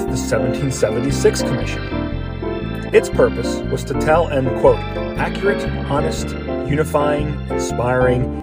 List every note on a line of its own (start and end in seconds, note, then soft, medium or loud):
0.07 0.51 C2 loud
0.07 0.86 C3 medium
0.07 0.85 A3 medium
0.07 0.86 C4 soft
0.07 0.57 F4 medium
0.38 0.51 A3 medium
0.38 0.51 C4 medium
0.38 0.51 F4 medium
0.38 0.51 C5 medium
0.58 1.02 D2 medium
0.58 1.06 F4 medium
0.58 1.06 A4 medium
0.58 1.10 D5 medium
0.88 1.02 A3 medium
0.88 1.02 C4 medium
0.88 1.02 F4 medium
0.88 1.02 A4 medium
1.09 1.53 C2 loud
1.09 1.87 C3 medium
1.09 1.87 A#3 medium
1.09 1.88 D4 soft
1.09 1.40 E4 medium
1.09 1.40 G4 medium
1.09 1.38 C5 medium
1.39 1.52 A#3 medium
1.39 1.52 D4 medium
1.39 1.52 E4 medium
1.39 1.91 E4 medium
1.39 2.07 G4 medium
1.39 1.92 C5 loud
1.39 1.52 C5 medium
1.61 1.87 G1 medium
1.90 2.08 E1 medium
1.90 2.03 A#3 medium
1.90 2.89 C4 medium
1.90 2.04 D4 medium
1.90 2.04 E4 medium
1.90 2.11 E4 medium
1.90 2.60 A4 medium
1.90 2.04 D5 medium
2.11 2.55 F1 medium
2.11 2.89 G3 medium
2.11 2.89 A3 soft
2.11 2.89 E4 medium
2.42 2.54 G3 medium
2.42 2.54 E4 medium
2.42 2.54 F4 medium
2.42 2.55 A4 medium
2.61 3.05 A1 medium
2.61 2.93 A4 medium
2.92 3.05 G3 medium
2.92 3.05 E4 medium
2.92 3.05 F4 medium
2.92 3.91 F4 medium
2.92 3.91 G4 medium
2.92 3.90 C5 medium
2.92 3.05 C5 medium
3.12 3.56 C2 loud
3.12 3.91 C3 medium
3.12 3.49 F3 soft
3.12 3.50 A#3 soft
3.12 3.50 D4 medium
3.43 3.56 A#3 medium
3.43 3.56 D4 medium
3.43 3.56 F4 medium
3.43 3.56 C5 medium
3.64 3.90 A#1 medium
3.94 4.11 E1 medium
3.94 4.06 A#3 medium
3.94 4.06 D4 medium
3.94 4.06 F4 medium
3.94 4.07 A4 medium
4.14 4.57 F1 medium
4.14 5.12 G3 medium
4.14 5.12 A3 soft
4.14 5.12 E4 medium
4.45 4.58 A3 medium
4.45 4.58 E4 medium
4.45 4.57 F4 medium
4.45 4.58 C5 medium
4.66 5.08 G1 medium
4.66 5.13 A4 medium
4.66 5.18 D5 medium
4.95 5.08 A3 medium
4.95 5.08 E4 medium
4.95 5.08 F4 medium
4.95 5.08 C5 medium
5.16 5.59 A1 medium
5.16 5.94 A2 medium
5.16 5.94 G3 soft
5.16 5.94 A#3 soft
5.16 5.94 C#4 medium
5.16 6.14 E4 medium
5.16 5.68 G4 medium
5.16 5.69 C#5 medium
5.46 5.58 A#3 medium
5.46 5.59 G4 medium
5.46 5.59 A4 medium
5.46 5.59 C#5 medium
5.66 5.93 C#2 medium
5.66 6.00 G4 medium
5.97 6.14 C#2 medium
5.97 6.10 A#3 medium
5.97 6.18 C4 medium
5.97 7.98 F4 medium
5.97 6.10 G4 medium
5.97 6.10 A4 medium
5.97 7.98 A4 medium
5.97 6.10 C#5 medium
6.17 6.60 D2 medium
6.17 6.95 D3 medium
6.17 6.55 F3 soft
6.17 6.55 G3 soft
6.17 6.55 C4 soft
6.17 6.56 E4 medium
6.48 6.60 C4 medium
6.48 6.60 F4 medium
6.48 6.61 G4 medium
6.48 6.60 E5 medium
6.69 7.11 E2 medium
6.99 7.17 F3 soft
6.99 7.17 G3 soft
6.99 7.11 C4 medium
6.99 7.17 C4 soft
6.99 7.18 E4 medium
6.99 7.12 F4 medium
6.99 7.12 G4 medium
6.99 7.12 F5 medium
7.19 7.62 C2 medium
7.50 7.62 C4 medium
7.50 7.62 F4 medium
7.50 7.62 G4 medium
7.50 7.62 A4 medium
7.50 7.68 A5 medium
7.69 7.96 D2 medium
7.69 7.98 F5 medium
8.00 8.18 C#2 medium
8.00 8.13 C4 medium
8.00 8.13 F4 medium
8.00 8.13 G4 medium
8.00 8.19 D5 medium
8.00 8.13 G5 medium
8.20 8.40 D2 loud
8.20 8.40 D3 medium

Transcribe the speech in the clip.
the 1776 Commission. Its purpose was to tell an, quote, accurate, honest, unifying, inspiring,